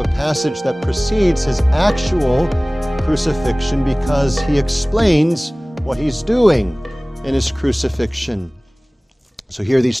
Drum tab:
SH |--x---x---x---x-|--x---x---x---x-|--x---x---x---x-|--x---x---x---x-|
SD |------------r---|------------r---|------------r---|------------r---|
BD |o----o----o--o--|o--o------------|o----o----o-----|o--o------------|